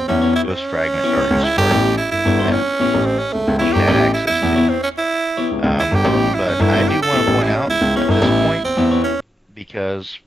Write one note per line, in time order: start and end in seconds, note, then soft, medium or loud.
0.08 0.30 E2 medium
0.08 0.21 B3 medium
0.08 0.33 C#4 medium
0.08 0.21 E4 medium
0.08 0.21 G4 medium
0.08 0.21 E5 medium
0.22 0.42 B3 medium
0.22 0.42 E4 medium
0.22 0.42 G4 medium
0.22 0.42 C#5 medium
0.36 0.42 E4 medium
0.50 1.45 C#4 medium
1.04 1.24 B3 medium
1.04 1.24 E4 medium
1.04 1.24 G4 medium
1.04 1.24 C#5 medium
1.17 1.22 C#2 soft
1.31 1.41 C#2 medium
1.43 1.57 E4 loud
1.57 1.68 G1 medium
1.57 1.96 G4 loud
1.71 1.92 A1 loud
1.71 1.92 B3 medium
1.71 1.92 E4 medium
1.71 1.92 G4 medium
1.71 1.92 C#5 medium
1.97 2.10 E4 medium
2.11 2.17 G1 soft
2.11 2.53 E4 loud
2.25 2.47 G1 medium
2.25 2.39 B3 medium
2.25 2.39 E4 medium
2.25 2.38 G4 medium
2.25 2.38 C#5 medium
2.39 2.60 B3 medium
2.39 2.60 E4 medium
2.39 2.60 G4 medium
2.39 2.59 C#5 medium
2.51 3.07 C#4 loud
2.80 2.85 A1 soft
2.80 3.00 B3 medium
2.80 3.00 E4 medium
2.80 3.00 G4 medium
2.80 3.01 C#5 medium
2.94 3.15 A1 medium
3.05 3.20 C4 loud
3.19 3.34 C#4 medium
3.32 3.40 C#2 soft
3.32 3.58 A3 medium
3.48 3.58 C#2 medium
3.59 3.81 B3 medium
3.59 3.74 E4 loud
3.59 3.81 E4 medium
3.59 3.82 G4 loud
3.59 3.81 C#5 loud
3.73 3.86 G1 medium
3.73 4.13 G4 loud
3.88 4.10 A1 loud
3.88 4.08 B3 medium
3.88 4.08 E4 medium
3.88 4.08 G4 medium
3.88 4.08 E5 loud
4.14 4.26 E4 medium
4.27 4.35 E2 soft
4.27 4.70 E4 loud
4.42 4.64 E2 medium
4.42 4.56 B3 medium
4.42 4.55 E4 medium
4.42 4.55 G4 medium
4.42 4.55 E5 medium
4.56 4.77 B3 medium
4.56 4.77 E4 medium
4.56 4.77 G4 medium
4.56 4.76 C#5 medium
4.69 4.82 C4 medium
4.83 4.89 C#4 medium
4.98 5.48 E4 loud
5.37 5.58 B3 medium
5.37 5.58 E4 medium
5.37 5.58 G4 medium
5.37 5.58 C#5 medium
5.51 5.57 C#2 soft
5.64 5.75 C#2 medium
5.80 5.96 E4 medium
5.91 6.02 G1 medium
5.91 6.36 G4 loud
6.05 6.26 A1 loud
6.05 6.26 B3 medium
6.05 6.26 E4 medium
6.05 6.26 G4 medium
6.05 6.26 C#5 medium
6.34 6.49 E4 medium
6.46 6.51 G1 soft
6.46 6.62 C#4 medium
6.59 6.81 G1 loud
6.59 6.73 B3 medium
6.59 6.73 E4 medium
6.59 6.90 E4 loud
6.59 6.72 G4 medium
6.59 6.72 C#5 medium
6.73 6.94 B3 medium
6.73 6.94 E4 medium
6.73 6.94 G4 medium
6.73 6.94 C#5 medium
6.88 7.01 G4 medium
7.02 7.44 A4 loud
7.13 7.20 A1 soft
7.13 7.34 B3 medium
7.13 7.34 E4 medium
7.13 7.34 G4 medium
7.13 7.34 C#5 medium
7.27 7.49 A1 medium
7.42 7.57 E4 medium
7.55 7.69 C#4 medium
7.68 7.73 C#2 soft
7.68 7.94 E4 loud
7.81 7.92 C#2 medium
7.95 8.16 B3 medium
7.95 8.11 C#4 medium
7.95 8.16 E4 medium
7.95 8.16 G4 medium
7.95 8.16 C#5 medium
8.08 8.19 G1 medium
8.08 8.64 E4 loud
8.22 8.44 A1 loud
8.22 8.43 B3 medium
8.22 8.43 E4 medium
8.22 8.43 G4 medium
8.22 8.43 E5 medium
8.63 8.69 E2 soft
8.63 9.02 C4 medium
8.77 8.99 E2 medium
8.77 8.91 B3 medium
8.77 8.91 E4 medium
8.77 8.90 G4 medium
8.77 8.91 E5 medium
8.91 9.12 B3 medium
8.91 9.12 E4 medium
8.91 9.11 G4 medium
8.91 9.11 C#5 medium
9.04 9.21 C#4 medium